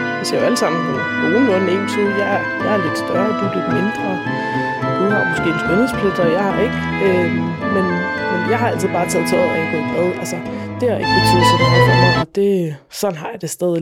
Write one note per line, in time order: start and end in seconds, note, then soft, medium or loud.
0.00 0.91 D3 soft
0.00 0.92 D3 medium
0.00 2.02 B3 medium
0.00 0.94 F4 medium
0.00 0.19 B4 medium
0.00 2.01 B5 medium
0.40 0.79 D4 soft
0.40 0.80 F4 soft
0.40 0.91 D5 medium
0.94 2.05 G#2 medium
0.94 2.01 G#2 soft
0.94 2.04 E4 medium
0.94 1.50 B4 medium
1.50 1.90 E4 soft
1.50 1.91 A4 medium
1.92 2.04 G#4 medium
2.05 2.13 A2 medium
2.05 2.30 A2 soft
2.05 2.31 C4 soft
2.05 2.31 E4 medium
2.05 2.59 C5 medium
2.05 2.31 C6 medium
2.32 2.40 A2 soft
2.32 2.58 A2 soft
2.32 2.61 C4 soft
2.32 2.61 E4 soft
2.32 2.61 A5 soft
2.60 2.68 A2 medium
2.60 2.85 A2 soft
2.60 2.89 C4 soft
2.60 3.00 E4 soft
2.60 2.89 E4 soft
2.60 3.15 D5 medium
2.60 2.88 C6 soft
2.87 3.13 A2 soft
2.87 2.95 A2 medium
2.87 3.16 C4 soft
2.87 3.16 E4 soft
2.87 3.15 A5 soft
3.15 3.23 B2 medium
3.15 3.41 B2 soft
3.15 3.42 B3 soft
3.15 3.42 E4 soft
3.15 3.73 E5 medium
3.15 3.41 B5 soft
3.43 3.51 B2 soft
3.43 3.69 B2 soft
3.43 3.72 D4 soft
3.43 3.71 G#4 soft
3.43 3.71 G#5 soft
3.70 3.79 B2 medium
3.70 3.96 B2 soft
3.70 3.99 B3 soft
3.70 4.11 D4 soft
3.70 3.99 E4 soft
3.70 4.11 E4 soft
3.70 4.28 G#5 medium
3.70 3.99 B5 soft
3.98 4.06 B2 medium
3.98 4.24 B2 soft
3.98 4.26 D4 soft
3.98 4.26 G#4 soft
3.98 4.26 G#5 medium
4.26 4.34 C3 medium
4.26 4.52 C3 soft
4.26 4.52 A3 soft
4.26 4.52 E4 medium
4.26 4.81 A5 medium
4.26 4.52 C6 medium
4.52 4.62 C3 medium
4.52 4.80 C3 soft
4.52 4.82 C4 soft
4.52 4.81 A4 soft
4.52 4.82 A5 soft
4.80 4.89 C3 medium
4.80 5.07 C3 soft
4.80 5.10 A3 soft
4.80 5.22 C4 soft
4.80 5.09 E4 medium
4.80 5.22 E4 soft
4.80 5.09 E5 medium
4.80 5.10 C6 soft
5.08 5.17 C3 medium
5.08 5.35 C3 soft
5.08 5.38 C4 soft
5.08 5.37 A4 soft
5.08 5.39 G5 medium
5.08 5.38 A5 soft
5.37 5.45 D2 medium
5.37 5.63 D2 soft
5.37 5.64 A3 soft
5.37 5.63 F4 soft
5.37 5.93 F5 medium
5.37 5.63 B5 soft
5.64 5.73 D2 soft
5.64 5.91 D2 soft
5.64 5.93 B3 soft
5.64 5.93 D4 soft
5.64 5.93 A5 soft
5.93 6.01 D2 medium
5.93 6.19 D2 soft
5.93 6.22 A3 soft
5.93 6.35 B3 soft
5.93 6.22 F4 soft
5.93 6.35 F4 soft
5.93 6.49 D5 medium
5.93 6.21 B5 soft
6.20 6.29 D2 soft
6.20 6.47 D2 soft
6.20 6.50 B3 soft
6.20 6.50 D4 soft
6.20 6.49 A5 soft
6.49 7.01 E2 medium
6.49 7.02 E2 soft
6.49 7.58 B3 medium
6.49 6.91 E4 medium
6.49 7.58 E4 medium
6.49 7.57 G#5 medium
6.92 7.36 G#4 medium
7.06 7.61 G#2 medium
7.06 7.58 G#2 soft
7.06 7.46 B3 soft
7.06 7.46 E4 soft
7.61 8.17 F2 medium
7.61 8.14 F2 soft
7.61 8.73 A3 medium
7.61 8.74 D4 medium
7.61 7.91 D5 medium
7.61 8.74 A5 medium
7.90 8.20 C5 medium
8.18 8.71 A2 soft
8.18 8.73 A2 medium
8.18 8.59 D4 soft
8.18 8.47 B4 medium
8.47 8.60 A4 medium
8.74 9.30 E2 soft
8.74 9.28 E2 soft
8.74 10.83 B3 soft
8.74 10.79 E4 medium
8.74 10.43 G#4 medium
8.74 10.83 G#5 medium
9.32 9.85 G#2 soft
9.32 9.88 G#2 medium
9.32 9.73 B3 soft
9.32 9.73 E4 soft
9.88 10.45 B2 soft
9.88 10.42 B2 soft
9.88 10.45 B3 soft
10.46 10.99 G#2 soft
10.46 11.02 G#2 medium
10.46 10.87 B3 soft
10.46 10.87 E4 soft
11.03 11.56 A1 medium
11.03 11.55 A2 medium
11.03 11.56 A2 medium
11.03 11.56 C4 medium
11.03 11.38 A4 medium
11.03 11.38 A5 medium
11.03 11.38 A5 loud
11.18 11.32 E4 medium
11.31 11.46 C4 medium
11.40 11.48 B4 medium
11.40 11.50 B5 medium
11.40 11.60 B5 loud
11.45 11.60 A3 medium
11.59 12.14 B1 medium
11.59 12.14 B2 medium
11.59 12.12 B2 medium
11.59 11.74 C4 medium
11.59 12.15 C4 medium
11.59 11.65 C5 medium
11.59 11.66 C6 loud
11.59 11.73 C6 loud
11.73 11.88 A4 medium
11.73 11.87 B4 medium
11.73 11.87 B5 medium
11.73 11.80 B5 medium
11.86 12.02 C4 medium
11.86 11.94 A4 medium
11.86 12.15 A5 loud
11.86 12.15 A5 medium
12.01 12.16 E4 medium
12.15 12.23 C2 medium
12.15 12.23 C3 medium
12.15 12.23 C4 medium
12.15 12.23 E4 medium
12.15 12.23 E5 medium
12.15 12.23 E5 loud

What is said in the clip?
Vi ser jo alle sammen sådan nogenlunde ens ud. Jeg, jeg er lidt større, du er lidt mindre. Du har måske en skønhedsplet, og jeg har ikke. Øhm, men, men jeg har altid bare taget tøjet af og gået i bad. Altså, det har ikke betydet så meget for mig, og det, sådan har jeg det stadig